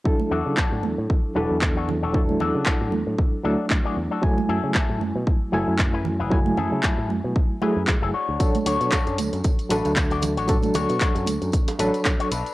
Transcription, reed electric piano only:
X:1
M:4/4
L:1/8
Q:"Swing 16ths" 1/4=115
K:Emix
V:1 name="Reed electric piano"
[F,DEA]4- [F,DEA] [F,DEA]3 | [F,DEA]4- [F,DEA] [F,A,DE]3 | [F,A,Eg]4- [F,A,Eg] [F,A,Eg]3 | [F,A,Eg]4- [F,A,Eg] [F,A,EG]2 z |
[F,DAc]4- [F,DAc] [F,DA]3 | [F,DA]4- [F,DA] [F,DAc]2 z |]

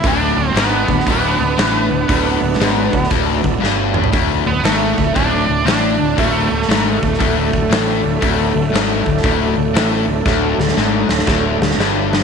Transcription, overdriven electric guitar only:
X:1
M:4/4
L:1/8
Q:"Swing" 1/4=118
K:D
V:1 name="Overdriven electric guitar" clef=bass
D,, D,, ^G,, D,, D,, D,, A,, D,, | D,, D,, ^G,, D,, D,, D,, =G,,2 | D,, D,, ^G,, D,, D,, D,, A,, D,, | D,, D,, ^G,, D,, D,, D,, A,, D,, |
D,, D,, ^G,, D,, D,, D,, A,, D,, | D,, D,, ^G,, D,, D,, D,, =G,,2 |]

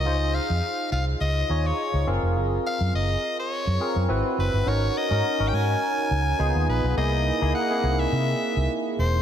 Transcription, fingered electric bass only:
X:1
M:4/4
L:1/16
Q:"Swing 16ths" 1/4=104
K:Db
V:1 name="Fingered electric bass" clef=bass
D,,3 F,, z2 C,,2 D,,2 E,,2 z D,, G,,, F,,, | G,,,2 z G,, G,,,2 z3 G,, z G,, A,,, z G,,, =G,,, | A,,,2 z A,, z A,,, A,,2 z2 D,,2 D,, E,, B,,, _C,, | C,,3 D,, z2 C,,2 C,2 z C,, z2 =E,,,2 |]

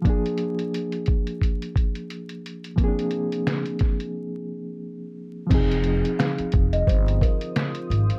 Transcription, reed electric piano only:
X:1
M:4/4
L:1/8
Q:"Swing 16ths" 1/4=88
K:Fdor
V:1 name="Reed electric piano"
[F,B,DA]8 | [F,B,CDA]8 | [F,CEA]8 |]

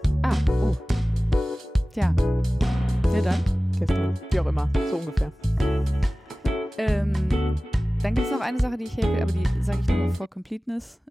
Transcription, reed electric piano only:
X:1
M:4/4
L:1/8
Q:"Swing 16ths" 1/4=70
K:F#m
V:1 name="Reed electric piano"
z [DFAB] z [DFAB] z [DEGB] z [DEGB] | z [CEFA] z [CEFA] z [CEFA] z [CEFA] | z [B,DFA] z [B,DFA] z [B,DEG] z [B,DEG] |]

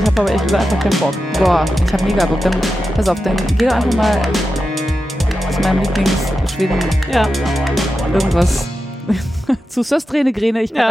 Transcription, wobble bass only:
X:1
M:4/4
L:1/16
Q:1/4=140
K:Cblyd
V:1 name="Wobble bass" clef=bass
z2 ^C,,6 z4 =B,,, z2 B,,, | E,,,3 E,,,3 E,,,6 z2 E,,,2 | z2 ^C,,6 ^F,,,3 z4 z | G,,,3 G,,,3 G,,,6 z2 G,,,2 |
z2 ^C,,6 B,,,2 A,,,4 E,,,2 | z16 |]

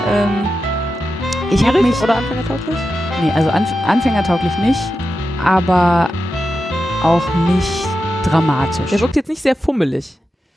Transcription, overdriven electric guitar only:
X:1
M:4/4
L:1/8
Q:"Swing" 1/4=105
K:Amix
V:1 name="Overdriven electric guitar" clef=bass
[A,,E,] [A,,E,] [A,,F,] [A,,F,] [E,,B,,] [E,,C,] [E,,C,] [E,,C,] | [A,,E,] [A,,E,] [A,,F,] [A,,F,] [A,,F,] [A,,F,] [A,,F,] [A,,F,] | [A,,E,] [A,,E,] [A,,F,] [A,,F,] [A,,F,] [A,,F,] [A,,F,] [A,,F,] | [A,,E,] [A,,E,] [A,,F,] [A,,F,] [A,,F,] [A,,F,] [A,,F,] [A,,F,] |]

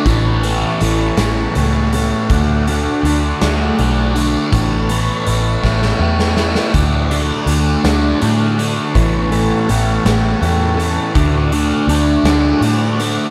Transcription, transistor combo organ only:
X:1
M:6/8
L:1/8
Q:3/8=54
K:D
V:1 name="Transistor combo organ"
[B,Ac]6 | [A,Fd]6 | [B,Ac]6 | [A,Fd]6 |
[B,Ac]6 | [A,Fd]6 |]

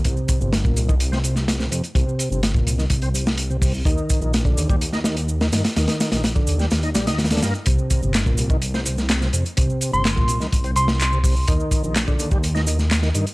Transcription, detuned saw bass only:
X:1
M:4/4
L:1/16
Q:1/4=126
K:Cm
V:1 name="Detuned saw bass" clef=bass
C,, z2 G,,,3 C,,8 F,, z | C,, z2 G,,,3 C,,2 C,,8 | E,, z2 B,,,3 E,,8 G,, z | E,, z2 B,,,3 E,,2 E,,2 B,,, E,,3 G,, z |
C,, z2 G,,,3 C,,8 F,, z | C,, z2 G,,,3 C,,2 C,,8 | E,, z2 B,,,3 E,,8 G,, z |]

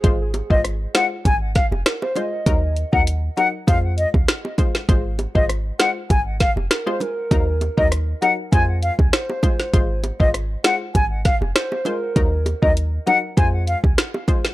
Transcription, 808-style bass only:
X:1
M:4/4
L:1/16
Q:1/4=99
K:Abmix
V:1 name="808-style bass" clef=bass
A,,,3 A,,,3 z2 A,,,3 F,,, z4 | E,,3 E,,3 z2 F,,3 D,, z4 | A,,,3 A,,,3 z2 A,,,3 F,,, z4 | E,,3 E,,3 z2 F,,3 D,, z4 |
A,,,3 A,,,3 z2 A,,,3 F,,, z4 | E,,3 E,,3 z2 F,,3 D,, z4 |]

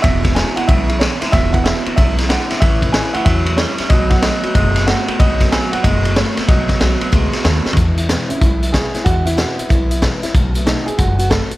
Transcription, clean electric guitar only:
X:1
M:4/4
L:1/8
Q:"Swing" 1/4=186
K:E
V:1 name="Clean electric guitar" clef=bass
[E,,B,,]2 [E,,B,,] [E,,B,,] [E,,C,]2 [E,,=D,] [E,,D,] | [E,,B,,]2 [E,,B,,] [E,,B,,] [E,,C,]2 [E,,=D,] [E,,D,] | [A,,E,]2 [A,,E,] [A,,E,] [A,,F,]2 [A,,=G,] [A,,G,] | [B,,F,]2 [B,,F,] [B,,F,] [B,,G,]2 [B,,A,] [B,,A,] |
[B,,F,]2 [B,,F,] [B,,F,] [B,,G,]2 [B,,A,] [B,,A,] | [B,,F,]2 [B,,F,] [B,,F,] [B,,G,]2 [B,,A,] [B,,A,] | z8 | z8 |
z8 |]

